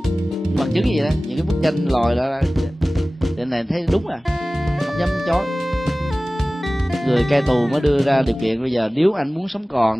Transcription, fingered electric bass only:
0.04 F2
0.31 muted fingered electric bass stroke
0.45 F2
0.70 A#2
1.10 D#2
1.24 muted fingered electric bass stroke
1.38 D#2
1.77 F3
1.89 muted fingered electric bass stroke
2.03 D#2
2.43 F2
2.56 F2
2.83 F2
2.96 F2
3.22 F2
3.88 F2
4.28 D2
4.54 D2
4.67 D3
4.92 A1
5.73 muted fingered electric bass stroke
5.85 D2
5.99 D2
6.27 muted fingered electric bass stroke
6.40 D2
6.53 muted fingered electric bass stroke
6.66 C2
6.80 F2
6.93 muted fingered electric bass stroke
7.06 D3
7.86 muted fingered electric bass stroke
7.99 D3
8.26 D2
8.40 muted fingered electric bass stroke

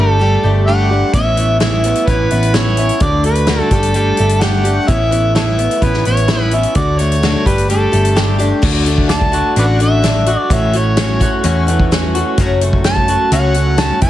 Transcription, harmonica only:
Already playing: A4
0.66 F#5
1.14 E5
1.60 E5
2.06 B4
2.55 C#5
3.02 D5
3.25 B4
3.60 A4
3.73 A4
4.42 F#5
4.89 E5
5.35 A4 C#5 E5
5.83 B4
6.06 C#5
6.42 B4
6.54 E5
6.76 D5
6.99 C#5
7.47 B4
7.69 A4
9.09 D5 F#5 A5
9.59 B4 D5 F#5
9.82 E5
10.30 D5
10.53 E5
10.77 C#5
12.85 A5
13.32 F#5
13.79 A5
14.02 A5

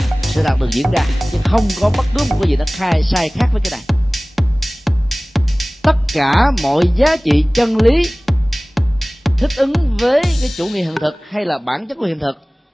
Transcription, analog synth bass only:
0.23 G#1
0.36 G#1
0.48 A#1
0.60 A#1
0.85 A#1
0.97 G#1
1.21 G#1
1.33 G#1
1.45 F#1
1.58 F#1
1.82 F#1
1.94 G#1
2.19 G#1
2.31 G#1

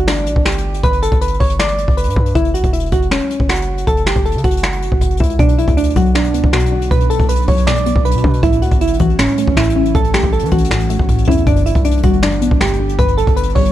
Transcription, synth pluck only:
5.39 B2
5.96 F#3
6.15 B2
6.34 B3
6.53 B2
6.72 D4
6.91 B2
7.48 F#3
7.67 B2
7.86 B3
8.05 B2
8.24 D4
8.43 A2
9.00 E3
9.19 A2
9.38 A3
9.57 A2
9.76 C#4
9.95 A2
10.52 E3
10.70 A2
10.90 A3
11.09 A2
11.28 C#4
11.47 G2
12.03 G3
12.23 G2
12.42 B3
12.60 G2
12.80 D4
12.98 G2
13.56 G3

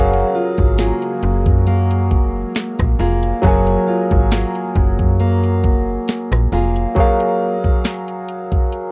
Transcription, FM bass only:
Already playing: F#1
0.58 G#1
1.23 F#1
1.46 F#2
2.11 F#1
2.80 A#1
2.99 F1
3.43 F#1
4.11 G#1
4.76 F#1
4.99 F#2
5.64 F#1
6.32 A#1
6.52 F1

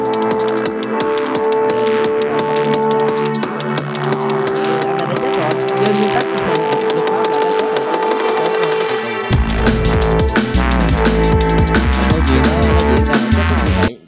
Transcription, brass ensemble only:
Already playing: C4 E4 A4
0.92 D4 F#4 A4
1.26 D4 F#4 A4
2.30 D4 F#4 A4
2.65 D4 F#4 A4
4.04 C4 E4 G4
5.08 C4 E4 G4
5.42 C4 E4 G4
6.47 B3 G4 A4
6.81 B3 G4 A4
7.85 B3 G4 A4
8.20 B3 G4 A4
8.89 B3 G4 A4
9.59 C4 E4 A4
10.28 C4 E4 A4
10.97 C4 E4 A4
11.67 C4 E4 A4
12.36 D4 F#4 A4
13.05 D4 F#4 A4
13.75 D4 F#4 A4

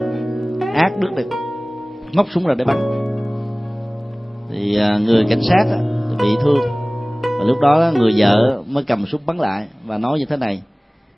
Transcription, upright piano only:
Already playing: B2 A#3 D#4 C#5
2.65 A#2 G#3
2.70 C#4 C#5
5.12 A#2 G#3 C#4 D#4
5.45 A#2 B2
5.50 D#4 C#5
8.24 A#2 G#3
8.29 C#4 C5

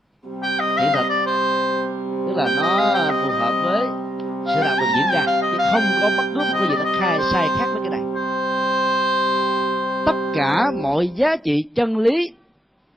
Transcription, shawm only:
0.43 G5
0.59 D#5
0.77 F5
0.94 D#5
1.09 D5
1.26 C5
2.45 G5
2.62 D#5
2.78 F5
2.94 G5
3.10 D#5
3.29 D#5
4.47 F5
4.62 G5
4.79 A#5
4.94 A5
5.11 G5
5.27 F5
5.42 D#5
5.59 F5
5.76 G5
6.38 G5
6.54 D#5
6.69 D5 D#5
6.77 D5
6.85 D#5
7.01 D5
7.18 C5
8.15 C5

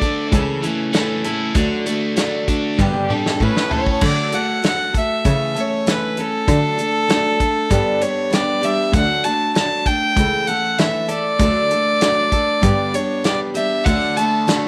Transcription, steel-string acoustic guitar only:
0.02 A3 D4 A4
0.32 C#3 E3 A3 C#4 A4
0.63 A3 C#4 A4
0.93 E3 A3 C#4 A4
1.25 A3 C#4 A4
1.56 D3 F#3 A3 D4 F#4
1.86 A3 D4 F#4
2.16 F#3 A3 D4 F#4
2.48 A3 D4 F#4
2.79 G2 D3 G3 B3 D4 G4
3.10 G3 B3 D4 G4
3.41 A3 C#4 E4 A4
3.71 A3 C#4 E4 A4
4.01 D3 F#3 A3 F#4 A4
4.32 A3 F#4 A4
4.62 F#3 A3 F#4 A4
4.93 A3 F#4 A4
5.25 C#3 E3 A3 C#4 A4
5.54 A3 C#4 A4
5.86 E3 A3 C#4 A4
6.18 A3 C#4 A4
6.48 D3 F#3 A3 D4 A4
6.78 A3 D4 A4
7.08 F#3 A3 D4 A4
7.39 A3 D4 A4
7.70 G2 D3 G3 B3 D4 G4
8.01 G3 B3 D4 G4
8.31 G3 B3 D4 G4
8.61 G3 B3 D4 G4
8.94 D3 F#3 A3 D4 F#4
9.25 A3 D4 F#4
9.56 F#3 A3 D4 F#4
9.88 A3 D4
10.18 C#3 E3 A3 C#4 A4
10.48 A3 C#4 A4
10.78 E3 A3 C#4 A4
11.08 A3 A4
11.41 D3 F#3 A3 D4 A4
11.71 A3 D4 A4
12.02 F#3 A3 D4 A4
12.32 A3 D4 A4
12.63 G2 D3 G3 B3 D4 G4
12.93 G3 B3 D4 G4
13.24 G3 B3 D4 G4
13.54 G3 B3 D4 G4
13.86 D3 F#3 A3 D4 A4
14.17 A3 D4 A4
14.47 F#3 A3 D4 A4

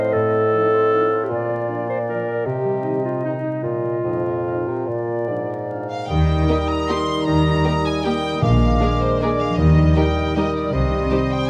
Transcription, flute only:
Already playing: D#5
1.30 D5
2.46 D#5
4.86 D5
6.09 D#6
7.27 D#6
8.05 D#6
8.42 D6
9.21 D6
9.58 D#6
9.97 D#6
10.38 D#6
10.74 D#6

